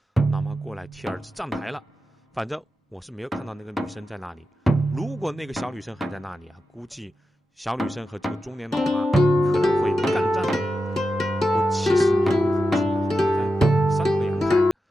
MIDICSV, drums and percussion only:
0, 0, Header, 1, 3, 480
1, 0, Start_track
1, 0, Tempo, 895522
1, 94, Time_signature, 10, 3, 24, 8
1, 7885, End_track
2, 0, Start_track
2, 0, Title_t, "Darbuka"
2, 93, Note_on_c, 9, 64, 61
2, 147, Note_off_c, 9, 64, 0
2, 212, Note_on_c, 9, 62, 19
2, 266, Note_off_c, 9, 62, 0
2, 571, Note_on_c, 9, 63, 47
2, 624, Note_off_c, 9, 63, 0
2, 815, Note_on_c, 9, 63, 51
2, 869, Note_off_c, 9, 63, 0
2, 1302, Note_on_c, 9, 62, 19
2, 1355, Note_off_c, 9, 62, 0
2, 1778, Note_on_c, 9, 63, 47
2, 1832, Note_off_c, 9, 63, 0
2, 2022, Note_on_c, 9, 63, 54
2, 2076, Note_off_c, 9, 63, 0
2, 2506, Note_on_c, 9, 64, 68
2, 2560, Note_off_c, 9, 64, 0
2, 2631, Note_on_c, 9, 62, 20
2, 2684, Note_off_c, 9, 62, 0
2, 2987, Note_on_c, 9, 63, 51
2, 3041, Note_off_c, 9, 63, 0
2, 3227, Note_on_c, 9, 63, 56
2, 3281, Note_off_c, 9, 63, 0
2, 3706, Note_on_c, 9, 62, 19
2, 3760, Note_off_c, 9, 62, 0
2, 4182, Note_on_c, 9, 63, 53
2, 4236, Note_off_c, 9, 63, 0
2, 4426, Note_on_c, 9, 63, 53
2, 4480, Note_off_c, 9, 63, 0
2, 4904, Note_on_c, 9, 64, 82
2, 4958, Note_off_c, 9, 64, 0
2, 5026, Note_on_c, 9, 62, 21
2, 5079, Note_off_c, 9, 62, 0
2, 5385, Note_on_c, 9, 63, 59
2, 5439, Note_off_c, 9, 63, 0
2, 5628, Note_on_c, 9, 63, 64
2, 5682, Note_off_c, 9, 63, 0
2, 6583, Note_on_c, 9, 63, 60
2, 6637, Note_off_c, 9, 63, 0
2, 6823, Note_on_c, 9, 63, 61
2, 6877, Note_off_c, 9, 63, 0
2, 7062, Note_on_c, 9, 62, 20
2, 7116, Note_off_c, 9, 62, 0
2, 7297, Note_on_c, 9, 64, 88
2, 7351, Note_off_c, 9, 64, 0
2, 7420, Note_on_c, 9, 62, 20
2, 7473, Note_off_c, 9, 62, 0
2, 7776, Note_on_c, 9, 63, 56
2, 7830, Note_off_c, 9, 63, 0
2, 7885, End_track
3, 0, Start_track
3, 0, Title_t, "Frame drum"
3, 88, Note_on_c, 9, 64, 56
3, 141, Note_off_c, 9, 64, 0
3, 573, Note_on_c, 9, 64, 51
3, 626, Note_off_c, 9, 64, 0
3, 816, Note_on_c, 9, 64, 52
3, 869, Note_off_c, 9, 64, 0
3, 1780, Note_on_c, 9, 64, 53
3, 1834, Note_off_c, 9, 64, 0
3, 2020, Note_on_c, 9, 64, 55
3, 2073, Note_off_c, 9, 64, 0
3, 2499, Note_on_c, 9, 64, 69
3, 2553, Note_off_c, 9, 64, 0
3, 2982, Note_on_c, 9, 64, 51
3, 3036, Note_off_c, 9, 64, 0
3, 3221, Note_on_c, 9, 64, 47
3, 3274, Note_off_c, 9, 64, 0
3, 4180, Note_on_c, 9, 64, 56
3, 4233, Note_off_c, 9, 64, 0
3, 4419, Note_on_c, 9, 64, 58
3, 4472, Note_off_c, 9, 64, 0
3, 4896, Note_on_c, 9, 64, 73
3, 4950, Note_off_c, 9, 64, 0
3, 5379, Note_on_c, 9, 64, 64
3, 5433, Note_off_c, 9, 64, 0
3, 5619, Note_on_c, 9, 64, 62
3, 5673, Note_off_c, 9, 64, 0
3, 6574, Note_on_c, 9, 64, 65
3, 6627, Note_off_c, 9, 64, 0
3, 6820, Note_on_c, 9, 64, 64
3, 6874, Note_off_c, 9, 64, 0
3, 7299, Note_on_c, 9, 64, 73
3, 7352, Note_off_c, 9, 64, 0
3, 7885, End_track
0, 0, End_of_file